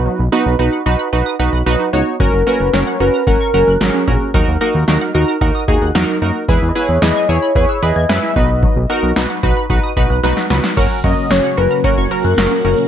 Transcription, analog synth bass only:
X:1
M:4/4
L:1/16
Q:1/4=112
K:B
V:1 name="Analog synth bass" clef=bass
z B,,, z B,,, B,,, z B,,, z B,,, z B,,, B,,, B,,, z C,, z | F,,, F,,, z F,,, F,,, z F,,, z F,,, z F,,, F,,, G,,, z A,,, z | D,, D,, z D,, D,, z D,, z D,, z D,, D,, E,, z F,, z | E,, E,, z E,, E,, z E,, z E,, z E,, E,, F,, z B,,,2- |
B,,, B,,, z B,,, B,,, z B,,, z B,,, z B,,, B,,, B,,, z C,, z | F,,, z F,, z F,,, z F,,, z2 F,,, z F,, F,,, z F,,, z |]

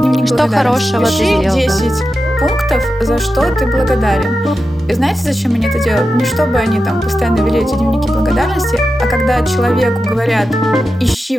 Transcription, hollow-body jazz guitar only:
X:1
M:4/4
L:1/8
Q:"Swing" 1/4=172
K:Gm
V:1 name="Hollow-body jazz guitar"
z6 z [G,B,E] | z2 [G,B,E] z4 z | z3 [G,B,E] z [G,B,E] z [F,B,D] | z2 [F,B,D]3 z3 |
z2 [E,B,_DG]3 z3 | z2 [E,B,_DG]3 z3 | z6 z [G,DFB] | z4 z [D,A,C^F] z [G,D=FB] |]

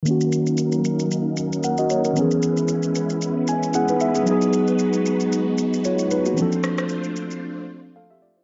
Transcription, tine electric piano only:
X:1
M:4/4
L:1/16
Q:"Swing 16ths" 1/4=114
K:Dbdor
V:1 name="Tine electric piano"
z12 [Bg] [Ge] d [DB]- | [DB] z8 z a2 [CAg] [Ec] f [CA]- | [CA] z8 z3 [=Fd]2 [Ec] [B,G]- | [B,G] z8 z3 [=A=f] [=G_f] [=F=d] [_F=c] |]
V:2 name="Tine electric piano"
[E,B,DG]16 | [E,F,CDA]16 | [G,CEA]12- [G,CEA]2 z2 | [F,=F,=C=D=A]16 |]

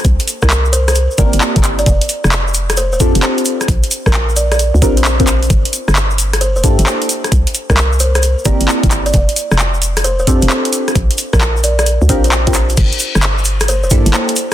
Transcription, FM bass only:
X:1
M:4/4
L:1/16
Q:"Swing 16ths" 1/4=132
K:Gdor
V:1 name="FM bass" clef=bass
C,, z2 C,,6 z G,,, G,,, z G,,,3 | F,,, z2 F,,,6 D,,, F,, F,,, z4 | B,,, z2 B,,,6 D,, B,,,6 | G,,, z2 G,,,6 E,,, G,, G,,, z4 |
C,, z2 C,,6 z G,,, G,,, z G,,,3 | F,,, z2 F,,,6 D,,, F,, F,,, z4 | B,,, z2 B,,,6 D,, B,,,6 | G,,, z2 G,,,6 E,,, G,, G,,, z4 |]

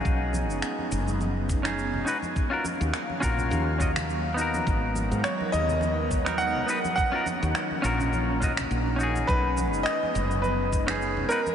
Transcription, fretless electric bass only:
X:1
M:4/4
L:1/16
Q:"Swing 16ths" 1/4=104
K:Ebm
V:1 name="Fretless electric bass" clef=bass
=B,,,3 ^F,,, z2 F,,,8 z2 | z3 E,, z2 B,,,2 E,,8 | A,,,3 A,, z2 E,,8 z2 | z3 E,, z2 B,,,6 B,,,4 |
=B,,,3 ^F,,, z2 F,,,8 z2 |]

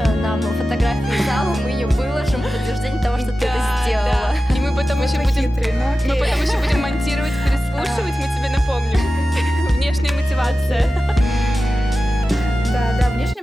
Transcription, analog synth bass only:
X:1
M:6/8
L:1/8
Q:3/8=54
K:G#dor
V:1 name="Analog synth bass" clef=bass
D,,2 C,,4 | G,,,3 A,,,2 B,,, | C,,2 A,,,4 | A,,,3 C,,2 C,, |
D,,2 C,,4 | G,,,3 A,,,2 B,,, |]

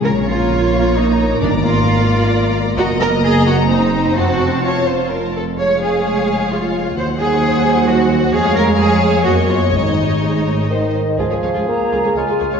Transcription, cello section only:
X:1
M:3/4
L:1/16
Q:1/4=130
K:Bbm
V:1 name="Cello section"
B2 F6 E4 | =D2 F8 z2 | G2 B2 A2 G2 E4 | G4 F6 z2 |
[K:Db] d2 A6 F4 | c2 A6 G4 | A2 B2 A4 G2 F2 | E8- E2 z2 |
D,, D,, D,, D,, z2 D,, D,, D,, D,, D,, D,, |]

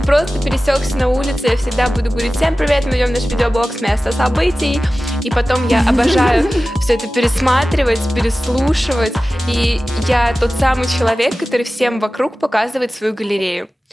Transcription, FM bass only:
X:1
M:4/4
L:1/16
Q:"Swing 16ths" 1/4=125
K:C#phr
V:1 name="FM bass" clef=bass
F,,,4 F,,,3 F,,,2 F,,,2 z2 G,,,2 F,,,- | F,,,2 F,,, G,,,2 F,,,2 F,,,4 E,,,2 z3 | C,,4 C,,3 C,,2 C,,2 z2 E,,2 C,,- | C,,2 C,, E,,2 z8 E,,2 E,, |
C,,4 C,,3 C,,2 C,,2 z2 E,,2 C,,- | C,,2 C,, E,,2 D,,4 E,,3 z4 | z16 |]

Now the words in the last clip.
просто пересекся на улице, я всегда буду говорить всем привет, мы идем в наш видеоблог с места событий, и потом я обожаю все это пересматривать, переслушивать, и я тот самый человек, который всем вокруг показывает свою галерею.